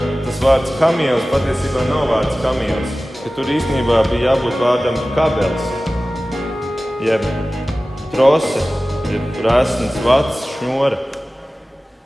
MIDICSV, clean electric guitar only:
0, 0, Header, 1, 2, 480
1, 0, Start_track
1, 0, Key_signature, 5, "minor"
1, 0, Tempo, 908816
1, 1659, Time_signature, 4, 2, 24, 8
1, 5632, End_track
2, 0, Start_track
2, 0, Title_t, "Clean electric guitar"
2, 0, Program_c, 0, 27
2, 0, Note_on_c, 0, 59, 81
2, 0, Note_on_c, 0, 63, 81
2, 0, Note_on_c, 0, 68, 80
2, 67, Note_off_c, 0, 59, 0
2, 68, Note_off_c, 0, 63, 0
2, 70, Note_off_c, 0, 68, 0
2, 136, Note_on_c, 0, 68, 63
2, 138, Note_on_c, 0, 63, 55
2, 142, Note_on_c, 0, 59, 47
2, 172, Note_off_c, 0, 68, 0
2, 173, Note_off_c, 0, 63, 0
2, 175, Note_off_c, 0, 59, 0
2, 460, Note_on_c, 0, 59, 67
2, 464, Note_on_c, 0, 63, 78
2, 466, Note_on_c, 0, 68, 86
2, 546, Note_off_c, 0, 59, 0
2, 548, Note_off_c, 0, 63, 0
2, 549, Note_off_c, 0, 68, 0
2, 617, Note_on_c, 0, 68, 55
2, 620, Note_on_c, 0, 63, 55
2, 622, Note_on_c, 0, 59, 48
2, 653, Note_off_c, 0, 68, 0
2, 654, Note_off_c, 0, 63, 0
2, 655, Note_off_c, 0, 59, 0
2, 937, Note_on_c, 0, 59, 88
2, 940, Note_on_c, 0, 63, 86
2, 943, Note_on_c, 0, 68, 97
2, 1025, Note_off_c, 0, 59, 0
2, 1026, Note_off_c, 0, 63, 0
2, 1028, Note_off_c, 0, 68, 0
2, 1094, Note_on_c, 0, 68, 50
2, 1098, Note_on_c, 0, 63, 50
2, 1101, Note_on_c, 0, 59, 45
2, 1132, Note_off_c, 0, 68, 0
2, 1133, Note_off_c, 0, 63, 0
2, 1135, Note_off_c, 0, 59, 0
2, 1418, Note_on_c, 0, 59, 83
2, 1421, Note_on_c, 0, 63, 83
2, 1423, Note_on_c, 0, 68, 88
2, 1505, Note_off_c, 0, 59, 0
2, 1507, Note_off_c, 0, 63, 0
2, 1508, Note_off_c, 0, 68, 0
2, 1896, Note_on_c, 0, 58, 70
2, 1899, Note_on_c, 0, 61, 72
2, 1901, Note_on_c, 0, 66, 90
2, 1984, Note_off_c, 0, 58, 0
2, 1986, Note_off_c, 0, 61, 0
2, 1987, Note_off_c, 0, 66, 0
2, 2054, Note_on_c, 0, 66, 51
2, 2057, Note_on_c, 0, 61, 49
2, 2060, Note_on_c, 0, 58, 43
2, 2091, Note_off_c, 0, 66, 0
2, 2093, Note_off_c, 0, 61, 0
2, 2094, Note_off_c, 0, 58, 0
2, 2374, Note_on_c, 0, 58, 80
2, 2378, Note_on_c, 0, 61, 76
2, 2380, Note_on_c, 0, 66, 85
2, 2463, Note_off_c, 0, 58, 0
2, 2465, Note_off_c, 0, 61, 0
2, 2466, Note_off_c, 0, 66, 0
2, 2533, Note_on_c, 0, 66, 51
2, 2537, Note_on_c, 0, 61, 52
2, 2540, Note_on_c, 0, 58, 48
2, 2571, Note_off_c, 0, 66, 0
2, 2573, Note_off_c, 0, 61, 0
2, 2574, Note_off_c, 0, 58, 0
2, 2855, Note_on_c, 0, 58, 75
2, 2859, Note_on_c, 0, 61, 76
2, 2862, Note_on_c, 0, 66, 83
2, 2944, Note_off_c, 0, 58, 0
2, 2945, Note_off_c, 0, 61, 0
2, 2947, Note_off_c, 0, 66, 0
2, 3011, Note_on_c, 0, 66, 65
2, 3014, Note_on_c, 0, 61, 52
2, 3017, Note_on_c, 0, 58, 54
2, 3050, Note_off_c, 0, 66, 0
2, 3051, Note_off_c, 0, 61, 0
2, 3053, Note_off_c, 0, 58, 0
2, 3337, Note_on_c, 0, 58, 87
2, 3342, Note_on_c, 0, 61, 83
2, 3344, Note_on_c, 0, 66, 97
2, 3424, Note_off_c, 0, 58, 0
2, 3427, Note_off_c, 0, 61, 0
2, 3428, Note_off_c, 0, 66, 0
2, 3817, Note_on_c, 0, 59, 77
2, 3819, Note_on_c, 0, 63, 82
2, 3823, Note_on_c, 0, 68, 80
2, 3904, Note_off_c, 0, 59, 0
2, 3905, Note_off_c, 0, 63, 0
2, 3907, Note_off_c, 0, 68, 0
2, 3973, Note_on_c, 0, 68, 59
2, 3978, Note_on_c, 0, 63, 52
2, 3979, Note_on_c, 0, 59, 52
2, 4010, Note_off_c, 0, 68, 0
2, 4013, Note_off_c, 0, 59, 0
2, 4013, Note_off_c, 0, 63, 0
2, 4295, Note_on_c, 0, 59, 79
2, 4298, Note_on_c, 0, 63, 78
2, 4300, Note_on_c, 0, 68, 88
2, 4383, Note_off_c, 0, 59, 0
2, 4385, Note_off_c, 0, 63, 0
2, 4386, Note_off_c, 0, 68, 0
2, 4452, Note_on_c, 0, 68, 74
2, 4454, Note_on_c, 0, 63, 60
2, 4458, Note_on_c, 0, 59, 49
2, 4490, Note_off_c, 0, 68, 0
2, 4491, Note_off_c, 0, 63, 0
2, 4493, Note_off_c, 0, 59, 0
2, 4774, Note_on_c, 0, 59, 85
2, 4778, Note_on_c, 0, 63, 87
2, 4782, Note_on_c, 0, 68, 85
2, 4863, Note_off_c, 0, 59, 0
2, 4865, Note_off_c, 0, 63, 0
2, 4867, Note_off_c, 0, 68, 0
2, 4929, Note_on_c, 0, 68, 59
2, 4932, Note_on_c, 0, 63, 57
2, 4935, Note_on_c, 0, 59, 52
2, 4968, Note_off_c, 0, 68, 0
2, 4969, Note_off_c, 0, 63, 0
2, 4971, Note_off_c, 0, 59, 0
2, 5256, Note_on_c, 0, 59, 76
2, 5257, Note_on_c, 0, 63, 91
2, 5261, Note_on_c, 0, 68, 84
2, 5343, Note_off_c, 0, 59, 0
2, 5344, Note_off_c, 0, 63, 0
2, 5346, Note_off_c, 0, 68, 0
2, 5632, End_track
0, 0, End_of_file